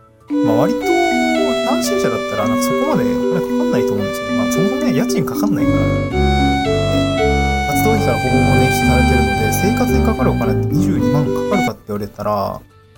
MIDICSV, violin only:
0, 0, Header, 1, 2, 480
1, 0, Start_track
1, 0, Tempo, 530035
1, 283, Time_signature, 5, 2, 24, 8
1, 7001, Tempo, 542495
1, 10494, End_track
2, 0, Start_track
2, 0, Title_t, "Violin"
2, 0, Program_c, 0, 40
2, 280, Note_on_c, 0, 71, 64
2, 731, Note_off_c, 0, 71, 0
2, 753, Note_on_c, 0, 78, 68
2, 1223, Note_on_c, 0, 76, 75
2, 1237, Note_off_c, 0, 78, 0
2, 1678, Note_off_c, 0, 76, 0
2, 1684, Note_on_c, 0, 74, 62
2, 2160, Note_on_c, 0, 73, 64
2, 2174, Note_off_c, 0, 74, 0
2, 2641, Note_on_c, 0, 71, 60
2, 2655, Note_off_c, 0, 73, 0
2, 3143, Note_off_c, 0, 71, 0
2, 3147, Note_on_c, 0, 71, 65
2, 3602, Note_off_c, 0, 71, 0
2, 3635, Note_on_c, 0, 74, 64
2, 4561, Note_off_c, 0, 74, 0
2, 5070, Note_on_c, 0, 73, 61
2, 5519, Note_off_c, 0, 73, 0
2, 5558, Note_on_c, 0, 78, 69
2, 6020, Note_on_c, 0, 76, 72
2, 6033, Note_off_c, 0, 78, 0
2, 6502, Note_on_c, 0, 78, 68
2, 6516, Note_off_c, 0, 76, 0
2, 7221, Note_on_c, 0, 79, 75
2, 7234, Note_off_c, 0, 78, 0
2, 9391, Note_off_c, 0, 79, 0
2, 9893, Note_on_c, 0, 71, 61
2, 10112, Note_off_c, 0, 71, 0
2, 10124, Note_on_c, 0, 71, 64
2, 10360, Note_on_c, 0, 78, 73
2, 10373, Note_off_c, 0, 71, 0
2, 10494, Note_off_c, 0, 78, 0
2, 10494, End_track
0, 0, End_of_file